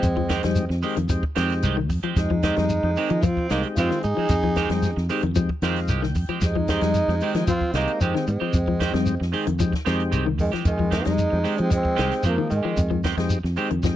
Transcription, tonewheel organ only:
0.44 0.65 G#3 medium
0.44 0.65 C4 medium
0.44 0.65 D#4 medium
0.44 0.65 G4 loud
0.84 0.98 G#3 loud
0.84 0.98 C4 loud
0.84 0.98 D#4 medium
0.84 0.99 G4 loud
1.10 1.25 G#3 medium
1.10 1.25 C4 medium
1.10 1.25 D#4 medium
1.10 1.25 G4 medium
1.36 1.79 G#3 medium
1.36 1.79 C4 medium
1.36 1.79 D#4 medium
1.36 1.80 G4 loud
2.17 2.31 G#3 medium
2.17 2.32 C4 medium
2.17 2.32 D#4 medium
2.17 2.32 G4 medium
2.44 2.65 G#3 medium
2.44 2.65 C4 medium
2.44 2.65 D#4 medium
2.44 2.65 G4 medium
2.83 2.91 G#3 loud
2.83 2.91 C4 medium
2.83 2.91 D#4 loud
2.83 2.91 G4 loud
2.98 3.25 G#3 medium
2.98 3.26 C4 medium
2.98 3.26 D#4 medium
2.98 3.26 A#4 medium
3.51 4.06 G#3 medium
3.51 4.07 C4 medium
3.51 4.07 D#4 medium
3.51 4.07 G4 medium
4.69 4.91 G#3 loud
4.69 4.91 C4 medium
4.69 4.91 D#4 medium
4.69 4.91 G4 loud
5.10 5.24 G#3 loud
5.10 5.24 C4 medium
5.10 5.24 D#4 medium
5.10 5.25 G4 loud
5.36 5.50 G#3 medium
5.36 5.50 C4 medium
5.36 5.50 D#4 medium
5.36 5.50 G4 medium
5.63 6.05 G#3 medium
5.63 6.05 C4 medium
5.63 6.05 D#4 medium
5.63 6.06 F4 loud
5.89 6.39 G5 medium
6.43 6.57 G#3 medium
6.43 6.57 C4 medium
6.43 6.57 D#4 medium
6.43 6.57 G4 medium
6.69 6.90 G#3 medium
6.69 6.90 C4 medium
6.69 6.90 D#4 medium
6.69 6.90 G4 medium
7.08 7.15 G#3 loud
7.08 7.15 C4 loud
7.08 7.16 D#4 medium
7.08 7.16 G4 loud
7.22 7.50 G#3 medium
7.22 7.50 C4 medium
7.22 7.50 D#4 medium
7.22 7.50 G4 medium
7.74 8.30 G#3 medium
7.74 8.31 C4 medium
7.74 8.31 D#4 medium
7.74 8.31 G4 medium
8.94 9.15 G#3 medium
8.94 9.15 C4 medium
8.94 9.15 D#4 medium
8.94 9.15 G4 loud
9.33 9.48 G#3 loud
9.33 9.48 C4 medium
9.33 9.48 D#4 loud
9.33 9.48 G#4 loud
9.60 9.74 G#3 medium
9.60 9.74 C4 medium
9.60 9.74 D#4 medium
9.60 9.75 G4 medium
9.86 10.28 G#3 medium
9.86 10.28 C4 medium
9.86 10.28 D#4 medium
9.86 10.29 G4 loud
10.65 10.80 G#3 medium
10.65 10.80 C4 medium
10.65 10.80 D#4 medium
10.65 10.80 F4 medium
10.92 11.13 G#3 medium
10.92 11.13 C4 medium
10.92 11.13 D#4 medium
10.92 11.13 A#4 medium
11.32 11.39 G#3 medium
11.32 11.39 C4 medium
11.32 11.39 D#4 medium
11.32 11.39 G4 loud
11.45 11.73 G#3 medium
11.45 11.73 C4 medium
11.45 11.73 D#4 medium
11.45 11.73 G4 medium
11.98 12.54 G#3 medium
11.98 12.54 C4 medium
11.98 12.54 D#4 medium
11.98 12.54 G4 medium
13.17 13.38 G#3 medium
13.17 13.38 C4 medium
13.17 13.39 D#4 medium
13.17 13.39 G4 loud
13.57 13.71 G#3 loud
13.57 13.71 C4 loud
13.57 13.72 D#4 medium
13.57 13.72 G4 loud
13.83 13.96 G#3 medium
13.83 13.96 C4 medium
13.83 13.96 D#4 medium
13.83 13.96 G4 medium

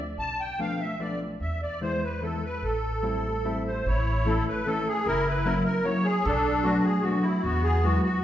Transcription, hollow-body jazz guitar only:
0.59 0.81 F3 soft
0.59 0.81 A3 soft
0.59 0.81 B3 soft
0.59 0.81 D4 soft
1.00 1.21 F3 soft
1.00 1.22 A3 soft
1.00 1.22 B3 soft
1.00 1.22 D4 soft
1.81 2.03 E3 soft
1.81 2.03 G#3 soft
1.81 2.03 B3 soft
1.81 2.03 E4 medium
2.21 2.43 E3 soft
2.21 2.43 G#3 soft
2.21 2.43 B3 soft
2.21 2.44 E4 soft
3.03 3.25 G3 soft
3.03 3.25 A3 soft
3.03 3.25 C4 soft
3.03 3.25 E4 medium
3.45 3.66 G3 soft
3.45 3.67 A3 soft
3.45 3.67 C4 soft
3.45 3.67 E4 medium
4.26 4.47 E3 medium
4.26 4.47 A3 soft
4.26 4.47 C#4 soft
4.26 4.48 E4 medium
4.66 4.87 E3 soft
4.66 4.87 A3 soft
4.66 4.87 C#4 soft
4.66 4.88 E4 medium
5.45 5.67 F#3 soft
5.45 5.67 A#3 medium
5.45 5.67 C#4 medium
5.45 5.67 E4 medium
5.84 6.06 F#3 soft
5.84 6.06 A#3 soft
5.84 6.07 C#4 medium
5.84 6.07 E4 medium
6.65 6.86 F#3 medium
6.65 6.86 A3 medium
6.65 6.86 B3 medium
6.65 6.86 D4 medium
7.05 7.25 F#3 medium
7.05 7.25 A3 soft
7.05 7.26 B3 soft
7.05 7.26 D4 medium
7.84 8.05 F#3 soft
7.84 8.05 G#3 medium
7.84 8.05 B3 soft
7.84 8.06 E4 medium

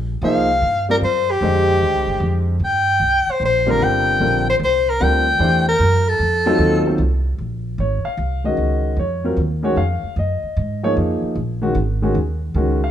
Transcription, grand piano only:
0.23 0.46 F3 medium
0.23 0.46 A#3 medium
0.23 0.46 D#4 medium
0.23 0.46 G#4 medium
0.23 0.47 C5 medium
0.89 1.01 G3 medium
0.89 1.01 C4 medium
0.89 1.01 F4 medium
0.89 1.01 A#4 medium
0.89 1.01 D5 medium
1.42 2.53 D3 medium
1.42 2.53 G#3 medium
1.42 2.54 G4 medium
1.42 2.54 C5 medium
1.42 2.54 D#5 medium
3.66 4.17 D3 medium
3.66 4.17 G3 medium
3.66 4.18 C4 medium
3.66 4.18 F4 medium
3.66 4.18 A#4 medium
4.21 4.44 D3 medium
4.21 4.44 G3 soft
4.21 4.44 C4 medium
4.21 4.45 F4 medium
4.21 4.45 A#4 medium
5.00 5.24 D3 medium
5.00 5.24 G3 medium
5.00 5.24 C4 medium
5.00 5.24 F4 medium
5.00 5.24 A#4 medium
5.39 5.63 E3 medium
5.39 5.63 A3 medium
5.39 5.64 D4 medium
5.39 5.64 G4 medium
5.39 5.64 C5 medium
6.46 6.83 F#3 medium
6.46 6.83 C4 medium
6.46 6.83 D#4 medium
6.46 6.83 F4 medium
6.46 6.84 A4 medium
6.86 6.98 F#3 medium
6.86 6.98 C4 medium
6.86 6.98 D#4 medium
6.86 6.99 F4 medium
6.86 6.99 A4 medium
7.80 8.05 C#5 medium
8.05 8.42 F5 medium
8.44 8.95 D#3 medium
8.44 8.95 G#3 soft
8.44 8.95 C#4 soft
8.44 8.96 F#4 medium
8.44 8.95 D#5 medium
8.99 9.24 C#5 medium
9.24 9.36 F#3 medium
9.24 9.36 C4 medium
9.24 9.37 F4 medium
9.24 9.37 A#4 medium
9.63 9.75 D#3 medium
9.63 9.76 G#3 medium
9.63 9.76 C#4 medium
9.63 9.76 F#4 medium
9.63 9.77 C#5 medium
9.77 10.14 F5 medium
10.19 10.80 D#5 medium
10.83 11.34 F3 medium
10.83 11.34 A#3 medium
10.83 11.34 D#4 medium
10.83 11.34 G#4 medium
10.83 10.92 C#5 medium
11.62 11.74 D#3 medium
11.62 11.74 G#3 medium
11.62 11.74 C#4 medium
11.62 11.75 F#4 medium
12.02 12.14 D#3 medium
12.02 12.14 G#3 medium
12.02 12.15 C#4 medium
12.02 12.15 F#4 medium
12.55 12.79 D#3 medium
12.55 12.79 G#3 medium
12.55 12.79 C#4 medium
12.55 12.79 F#4 medium
12.84 12.91 F5 medium

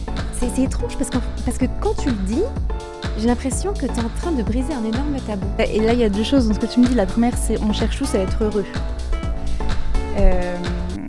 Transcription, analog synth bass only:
0.08 0.39 A1 loud
0.42 0.75 B1 medium
0.79 0.87 F#1 loud
1.27 1.58 B1 medium
1.61 1.94 A1 loud
1.98 2.29 A1 loud
2.33 2.65 D2 medium
2.70 2.78 A1 loud
3.17 3.48 D2 medium
3.52 3.84 A1 loud
3.89 4.20 A1 loud
4.23 4.56 B1 medium
4.60 4.68 F#1 medium
5.08 5.39 B1 medium
5.42 5.75 A1 medium
5.79 6.10 A1 loud
6.13 6.46 D2 medium
6.51 6.59 A1 medium
6.98 7.29 D1 medium
7.32 7.65 A1 loud
7.70 8.01 A1 loud
8.04 8.37 B1 medium
8.41 8.49 F#1 loud
8.89 9.20 B1 medium
9.23 9.56 A1 loud
9.60 9.91 A1 medium
9.95 10.27 D2 medium
10.32 10.40 A1 loud
10.79 10.96 D2 medium

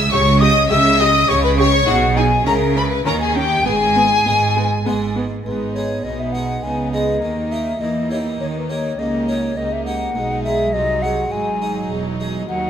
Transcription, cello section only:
0.12 0.64 C#3 medium
0.71 1.22 C#3 medium
1.30 1.81 C#3 medium
1.88 2.40 B2 loud
2.47 2.99 C#3 medium
3.06 3.59 D#3 medium
3.66 4.19 G#2 loud
4.26 4.79 G#2 medium
4.86 5.39 G#2 medium
5.46 6.01 G#2 medium
6.05 6.63 B2 soft
6.64 7.21 C#3 soft
7.23 7.81 D#3 medium
7.81 8.39 E3 soft
8.40 8.97 D#3 soft
8.98 9.56 C#3 soft
9.57 10.14 C#2 soft
10.15 10.72 B2 soft
10.74 11.32 C3 medium
11.32 11.89 G#2 medium
11.91 12.48 E2 soft
12.48 12.70 D#2 medium

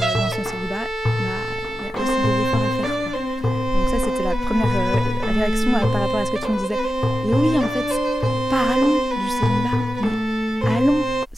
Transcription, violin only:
0.02 0.33 E5 medium
0.32 1.87 A4 medium
1.96 2.85 C5 loud
2.84 3.14 D5 medium
3.13 3.41 C5 medium
3.42 4.33 C5 medium
4.32 5.24 B4 loud
5.23 5.83 A4 medium
5.82 6.37 C5 medium
6.35 6.46 D5 medium
6.45 6.55 C5 medium
6.53 6.65 B4 medium
6.63 6.70 C5 medium
6.71 6.80 C5 medium
6.79 6.85 B4 medium
6.84 7.30 C5 medium
7.30 7.62 C5 medium
7.61 7.92 D5 medium
7.91 8.22 C5 loud
8.22 9.12 C5 loud
9.11 9.95 B4 loud
9.96 10.04 B4 medium
10.02 10.62 A4 medium
10.61 10.71 C5 medium
10.70 10.76 B4 medium
10.74 11.26 C5 loud

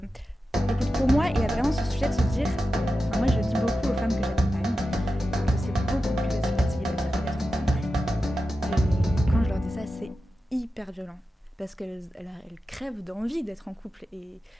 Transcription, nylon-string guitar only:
0.54 1.06 G2 medium
0.54 0.70 E3 medium
0.54 0.71 B3 medium
0.54 0.71 D4 medium
0.81 1.07 E3 medium
0.81 1.07 B3 medium
0.81 1.07 D4 medium
1.23 1.60 E3 medium
1.23 1.60 B3 medium
1.23 1.60 D4 medium
1.64 2.16 G2 medium
1.64 2.01 G3 medium
1.64 2.01 B3 medium
1.64 2.01 E4 medium
2.04 2.41 G3 medium
2.04 2.41 B3 medium
2.04 2.42 E4 medium
2.19 2.71 G2 medium
2.46 2.69 G3 medium
2.46 2.69 B3 medium
2.46 2.69 E4 medium
2.74 3.26 A2 medium
2.74 3.11 G3 medium
2.74 3.11 C4 medium
2.74 3.11 E4 medium
3.14 3.51 G3 medium
3.14 3.51 C4 medium
3.14 3.51 E4 medium
3.29 3.81 E3 medium
3.55 3.79 G3 medium
3.55 3.79 C4 medium
3.55 3.79 E4 medium
3.83 4.35 C3 medium
3.83 4.00 G3 medium
3.83 4.00 D4 medium
3.83 4.00 E4 medium
4.10 4.36 G3 medium
4.10 4.36 D4 soft
4.10 4.37 E4 medium
4.38 4.51 G3 medium
4.52 4.75 G3 medium
4.52 4.76 D4 medium
4.52 4.76 E4 medium
4.78 5.19 F#3 medium
4.78 5.19 B3 medium
4.78 5.20 D4 medium
4.93 5.46 G2 medium
5.20 5.46 F#3 medium
5.20 5.46 B3 medium
5.20 5.47 D4 medium
5.49 6.01 D3 medium
5.63 5.99 F#3 medium
5.63 5.99 B3 medium
5.63 6.00 D4 medium
6.03 6.55 A2 medium
6.03 6.40 G3 medium
6.03 6.40 C4 medium
6.03 6.40 E4 medium
6.43 6.80 G3 medium
6.43 6.81 C4 medium
6.43 6.81 E4 medium
6.58 7.10 E3 medium
6.84 7.08 G3 medium
6.84 7.08 C4 medium
6.84 7.09 E4 medium
7.12 7.65 D3 medium
7.12 7.36 F#3 medium
7.12 7.36 A3 medium
7.12 7.36 D4 medium
7.39 7.77 F#3 medium
7.39 7.77 A3 medium
7.39 7.77 D4 medium
7.68 8.20 A2 medium
7.82 8.19 F#3 medium
7.82 8.19 A3 medium
7.82 8.19 D4 medium
8.22 8.75 D3 medium
8.22 8.48 F#3 medium
8.22 8.49 A3 medium
8.22 8.49 D4 medium
8.62 9.00 F#3 medium
8.62 9.00 A3 medium
8.62 9.00 D4 medium
8.77 9.30 A2 medium
9.04 9.21 F#3 medium
9.04 9.21 A3 medium
9.04 9.21 D4 medium
9.32 10.11 G2 medium
9.32 10.11 F#3 medium
9.32 10.11 B3 medium
9.32 10.11 D4 medium

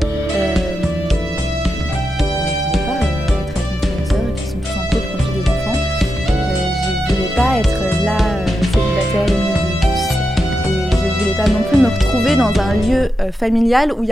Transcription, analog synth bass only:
0.02 0.68 D2 loud
0.83 1.34 E2 medium
1.38 1.67 C2 medium
1.65 1.90 D2 medium
1.92 2.21 C2 medium
2.19 2.86 D2 loud
3.01 3.52 D2 medium
3.56 3.85 B1 medium
3.83 4.08 D2 medium
4.10 5.03 C2 medium
5.19 5.70 C2 medium
5.74 5.99 D2 medium
6.01 6.26 B1 medium
6.28 7.21 C#2 loud
7.37 7.88 C#2 medium
7.92 8.21 E2 medium
8.19 8.45 C#2 medium
8.46 8.72 A1 medium
8.74 9.40 C2 loud
9.55 10.06 E2 medium
10.10 10.35 C2 medium
10.37 10.63 E2 medium
10.64 10.90 D2 medium
10.92 11.58 E2 loud
11.74 12.24 G2 medium
12.28 12.53 E2 medium
12.56 12.84 G2 medium
12.83 13.07 E2 medium

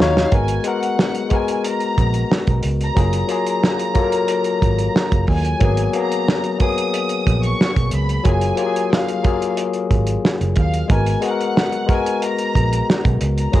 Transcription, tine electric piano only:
0.00 0.25 F#3 medium
0.00 0.33 C#4 medium
0.00 0.34 D#4 medium
0.00 0.27 F4 medium
0.00 0.33 F#4 medium
0.00 0.02 C#5 medium
0.00 0.27 C#5 medium
0.31 0.58 G#3 medium
0.31 0.59 B3 medium
0.31 0.60 F#4 medium
0.31 0.60 A#4 medium
0.64 1.19 G#3 medium
0.64 1.19 B3 medium
0.64 1.20 F#4 medium
0.64 1.20 A#4 medium
1.29 2.38 G#3 medium
1.29 2.39 B3 medium
1.29 2.40 F#4 medium
1.33 2.40 A#4 medium
2.94 3.23 F#3 medium
2.94 3.23 A#3 medium
2.94 3.24 F4 medium
2.94 3.24 G#4 medium
3.28 3.83 F#3 medium
3.28 3.83 A#3 medium
3.28 3.84 F4 medium
3.28 3.85 G#4 medium
3.94 5.03 F#3 medium
3.94 5.03 A#3 medium
3.94 5.04 F4 medium
3.94 4.03 A4 medium
4.04 5.08 A#4 medium
5.59 5.87 F#3 medium
5.59 5.88 A#3 medium
5.59 5.88 B3 medium
5.59 5.89 G#4 medium
5.93 6.47 F#3 medium
5.93 6.48 A#3 medium
5.93 6.48 B3 medium
5.93 6.49 G#4 medium
6.59 7.67 F#3 medium
6.59 7.68 A#3 medium
6.59 7.69 B3 medium
6.59 7.69 G#4 medium
8.24 8.52 F#3 medium
8.24 8.52 A#3 medium
8.24 8.53 F4 medium
8.24 8.53 G#4 medium
8.56 9.11 F#3 medium
8.56 9.12 A#3 medium
8.56 9.13 F4 medium
8.56 8.66 G4 medium
8.66 9.16 G#4 medium
9.23 10.32 F#3 medium
9.23 10.32 A#3 medium
9.23 10.33 F4 medium
9.23 10.33 G#4 medium
10.88 11.16 G#3 medium
10.88 11.16 B3 medium
10.88 11.17 F#4 medium
10.88 11.18 A#4 medium
11.21 11.76 G#3 medium
11.21 11.76 B3 medium
11.21 11.77 F#4 medium
11.21 11.30 G#4 medium
11.31 11.81 A#4 medium
11.86 12.95 G#3 medium
11.86 12.96 B3 medium
11.86 12.96 F#4 medium
11.86 12.97 A#4 medium
13.52 13.60 F#3 medium
13.52 13.60 A#3 medium
13.52 13.60 F4 medium
13.52 13.60 G#4 medium

